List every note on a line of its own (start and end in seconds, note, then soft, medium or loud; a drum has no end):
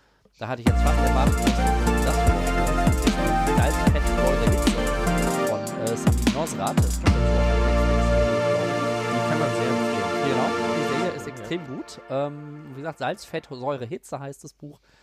0.66 2.25 A#1 medium
0.66 2.25 D3 medium
0.66 0.76 F3 medium
0.66 3.84 F3 medium
0.66 0.77 A#3 medium
0.66 0.95 A#3 loud
0.66 2.25 A#3 medium
0.66 0.77 D4 medium
0.66 0.95 F4 loud
0.66 5.23 F4 medium
0.66 1.06 A4 medium
0.66 0.95 A4 medium
0.66 5.23 A4 medium
0.66 0.77 A4 loud
0.66 0.95 D5 medium
0.66 0.95 F5 loud
0.66 0.82 F5 loud
0.66 kick loud
0.66 closed hi-hat medium
0.87 1.47 D5 medium
0.87 closed hi-hat medium
0.97 1.24 F3 medium
0.97 1.24 A#3 medium
0.97 1.25 A#3 loud
0.97 1.25 D4 medium
0.97 1.25 F4 medium
0.97 1.25 A4 medium
0.97 1.25 D5 medium
0.97 1.12 F5 loud
0.97 1.25 A5 loud
1.07 1.26 A4 medium
1.07 closed hi-hat medium
1.26 1.36 F3 loud
1.26 1.36 A#3 medium
1.26 1.55 A#3 medium
1.26 1.37 D4 medium
1.26 1.55 F4 medium
1.26 1.66 A4 medium
1.26 1.37 A4 loud
1.26 1.55 F5 loud
1.26 1.59 F5 loud
1.26 kick medium
1.26 closed hi-hat medium
1.32 closed hi-hat medium
1.38 closed hi-hat medium
1.42 closed hi-hat medium
1.47 2.06 D5 medium
1.47 snare loud
1.47 closed hi-hat medium
1.56 1.66 F3 medium
1.56 1.66 A#3 medium
1.56 1.85 A#3 medium
1.56 1.66 D4 medium
1.56 1.85 F4 medium
1.56 1.85 A4 medium
1.56 1.67 C5 loud
1.56 1.85 D5 medium
1.56 1.85 G5 medium
1.56 1.72 G5 loud
1.67 1.86 A4 medium
1.67 closed hi-hat medium
1.86 2.24 F3 loud
1.86 2.24 A#3 medium
1.86 2.05 A#3 medium
1.86 2.25 D4 medium
1.86 2.05 F4 medium
1.86 2.05 A4 medium
1.86 2.26 A4 medium
1.86 2.25 A4 loud
1.86 2.05 D5 medium
1.86 2.05 F5 loud
1.86 2.02 A5 loud
1.86 closed hi-hat medium
1.98 closed hi-hat medium
2.02 closed hi-hat medium
2.07 2.25 A#3 medium
2.07 2.25 F4 medium
2.07 2.25 A4 medium
2.07 2.25 D5 medium
2.07 2.73 D5 medium
2.07 2.25 F5 loud
2.07 closed hi-hat soft
2.10 closed hi-hat medium
2.13 closed hi-hat medium
2.17 2.32 F5 medium
2.26 3.85 F1 medium
2.26 3.85 D#3 medium
2.26 2.36 F3 medium
2.26 2.36 C4 medium
2.26 3.85 C4 medium
2.26 2.55 C4 loud
2.26 2.37 D#4 medium
2.26 2.55 F4 loud
2.26 2.46 A4 medium
2.26 2.55 A4 medium
2.26 2.37 A4 loud
2.26 2.55 D#5 loud
2.26 2.55 F5 loud
2.26 closed hi-hat medium
2.47 2.86 A4 medium
2.47 2.62 F5 loud
2.47 closed hi-hat medium
2.56 2.84 F3 medium
2.56 2.84 C4 medium
2.56 2.85 C4 medium
2.56 2.85 D#4 medium
2.56 2.85 F4 medium
2.56 2.85 A4 medium
2.56 2.85 D#5 medium
2.56 2.85 A5 loud
2.67 3.26 D#5 medium
2.67 closed hi-hat medium
2.77 2.92 F5 loud
2.86 2.96 F3 loud
2.86 2.96 C4 medium
2.86 3.15 C4 medium
2.86 2.97 D#4 medium
2.86 3.15 F4 medium
2.86 3.15 A4 medium
2.86 3.06 A4 medium
2.86 2.97 A4 loud
2.86 3.15 D#5 medium
2.86 3.15 F5 medium
2.86 kick medium
2.86 closed hi-hat medium
2.92 closed hi-hat medium
2.98 closed hi-hat medium
3.02 closed hi-hat medium
3.07 3.46 A4 medium
3.07 3.48 G5 loud
3.07 snare loud
3.07 closed hi-hat medium
3.16 3.26 F3 medium
3.16 3.26 C4 medium
3.16 3.45 C4 medium
3.16 3.26 D#4 medium
3.16 3.45 F4 medium
3.16 3.45 A4 medium
3.16 3.27 D5 loud
3.16 3.45 D#5 medium
3.16 3.45 G5 medium
3.27 3.93 D#5 medium
3.27 closed hi-hat medium
3.46 3.84 F3 loud
3.46 3.84 C4 medium
3.46 3.65 C4 medium
3.46 3.85 D#4 medium
3.46 3.65 F4 medium
3.46 3.65 A4 medium
3.46 3.66 A4 medium
3.46 3.85 A4 loud
3.46 3.65 D#5 medium
3.46 3.65 F5 loud
3.46 3.88 A5 loud
3.46 closed hi-hat medium
3.57 kick medium
3.57 closed hi-hat medium
3.62 closed hi-hat medium
3.67 3.85 C4 loud
3.67 3.85 F4 medium
3.67 3.85 A4 medium
3.67 4.06 A4 medium
3.67 3.85 D#5 medium
3.67 3.85 F5 loud
3.67 closed hi-hat medium
3.70 closed hi-hat medium
3.74 closed hi-hat medium
3.86 5.25 F1 medium
3.86 5.25 D3 medium
3.86 3.96 F3 medium
3.86 5.25 F3 medium
3.86 3.97 A#3 medium
3.86 5.25 A#3 medium
3.86 3.97 D4 medium
3.86 3.97 A4 loud
3.86 4.02 D5 loud
3.86 4.46 D5 medium
3.86 kick loud
3.86 closed hi-hat medium
4.07 4.27 A4 medium
4.07 closed hi-hat medium
4.17 4.44 F3 medium
4.17 4.44 A#3 medium
4.17 4.45 A#3 medium
4.17 4.45 D4 medium
4.17 4.45 F4 medium
4.17 4.45 A4 medium
4.17 4.32 D5 medium
4.17 4.45 D5 medium
4.17 4.45 A5 loud
4.27 4.66 A4 medium
4.27 closed hi-hat medium
4.46 4.56 F3 loud
4.46 4.57 A#3 medium
4.46 4.75 A#3 medium
4.46 4.57 D4 medium
4.46 4.75 F4 medium
4.46 4.75 A4 medium
4.46 4.57 A4 loud
4.46 5.06 D5 medium
4.46 4.75 D5 medium
4.46 4.62 D5 loud
4.46 4.75 F5 medium
4.46 kick medium
4.46 closed hi-hat soft
4.52 closed hi-hat medium
4.58 closed hi-hat medium
4.62 closed hi-hat medium
4.67 4.86 A4 medium
4.67 snare loud
4.67 closed hi-hat medium
4.77 4.86 F3 medium
4.77 4.86 A#3 medium
4.77 5.05 A#3 medium
4.77 4.86 D4 medium
4.77 5.05 F4 medium
4.77 5.04 A4 medium
4.77 4.87 C5 loud
4.77 4.92 D5 medium
4.77 5.05 D5 medium
4.77 5.05 G5 medium
4.87 7.06 A4 medium
4.87 closed hi-hat medium
5.06 5.44 F3 loud
5.06 5.25 A#3 medium
5.06 5.44 C4 medium
5.06 5.45 D#4 medium
5.06 5.25 F4 medium
5.06 5.45 G4 loud
5.06 5.25 A4 medium
5.06 5.25 D5 medium
5.06 6.92 D5 medium
5.06 5.25 F5 loud
5.06 5.22 F5 loud
5.06 closed hi-hat medium
5.18 closed hi-hat medium
5.22 closed hi-hat medium
5.27 7.05 D#3 medium
5.27 7.05 G3 medium
5.27 7.05 A#3 medium
5.27 5.45 C4 loud
5.27 7.05 C4 medium
5.27 7.05 F4 medium
5.27 5.45 G4 medium
5.27 7.62 G4 medium
5.27 5.45 A#4 medium
5.27 5.45 D#5 medium
5.27 5.45 F5 loud
5.27 closed hi-hat soft
5.30 closed hi-hat medium
5.34 closed hi-hat medium
5.38 5.47 D5 medium
5.47 closed hi-hat medium
5.67 closed hi-hat medium
5.87 closed hi-hat medium
6.07 kick medium
6.07 closed hi-hat soft
6.12 closed hi-hat medium
6.18 closed hi-hat soft
6.22 closed hi-hat medium
6.27 snare loud
6.27 closed hi-hat medium
6.47 closed hi-hat medium
6.67 closed hi-hat medium
6.77 kick medium
6.77 closed hi-hat medium
6.82 closed hi-hat medium
6.87 closed hi-hat soft
6.90 closed hi-hat medium
6.94 closed hi-hat medium
7.04 8.23 A#1 loud
7.04 11.03 A#2 medium
7.04 11.44 F3 medium
7.04 11.03 F3 medium
7.04 11.46 A#3 medium
7.04 11.03 A#3 medium
7.04 11.03 D4 medium
7.04 11.03 F4 medium
7.04 9.26 A4 loud
7.04 11.03 A4 medium
7.04 11.03 D5 medium
7.04 11.03 D5 loud
7.04 11.03 F5 loud
7.04 snare loud
7.04 clap medium
7.04 floor tom loud
7.08 11.48 D4 medium
7.08 11.50 A4 medium